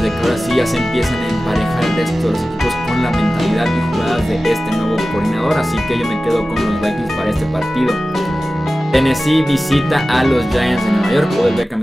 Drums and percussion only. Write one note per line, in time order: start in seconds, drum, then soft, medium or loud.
0.23 snare loud
0.23 ride loud
0.50 ride medium
0.76 ride medium
1.02 kick loud
1.02 ride loud
1.29 ride medium
1.56 kick medium
1.56 ride medium
1.82 snare loud
1.82 ride loud
2.08 ride medium
2.35 ride medium
2.61 kick loud
2.61 ride medium
2.87 ride medium
3.13 kick medium
3.13 ride medium
3.39 snare loud
3.39 ride medium
3.66 ride medium
3.92 snare medium
4.06 snare medium
4.18 kick medium
4.18 crash medium
4.46 closed hi-hat medium
4.72 closed hi-hat medium
4.98 snare loud
4.98 closed hi-hat medium
5.25 closed hi-hat medium
5.51 closed hi-hat medium
5.77 kick medium
5.77 closed hi-hat medium
6.04 closed hi-hat medium
6.30 closed hi-hat medium
6.57 kick medium
6.57 snare loud
6.57 closed hi-hat medium
6.83 closed hi-hat medium
7.09 closed hi-hat medium
7.36 kick medium
7.36 closed hi-hat medium
7.62 closed hi-hat medium
7.89 closed hi-hat medium
8.15 snare loud
8.15 closed hi-hat medium
8.42 closed hi-hat medium
8.68 closed hi-hat medium
8.94 kick loud
8.94 closed hi-hat medium
9.21 closed hi-hat medium
9.47 closed hi-hat medium
9.73 kick medium
9.73 high tom medium
9.99 mid tom medium
10.13 snare medium
10.25 floor tom medium
10.52 kick loud
10.52 closed hi-hat medium
10.52 crash medium
10.78 closed hi-hat medium
11.04 closed hi-hat medium
11.30 snare loud
11.30 closed hi-hat medium
11.56 closed hi-hat medium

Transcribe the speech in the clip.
de que ahora sí ya se empiecen a emparejar el resto de los equipos con la mentalidad y jugadas de este nuevo coordinador. Así que yo me quedo con los Vikings para este partido. Tennessee visita a los Giants de Nueva York. Odell Beckham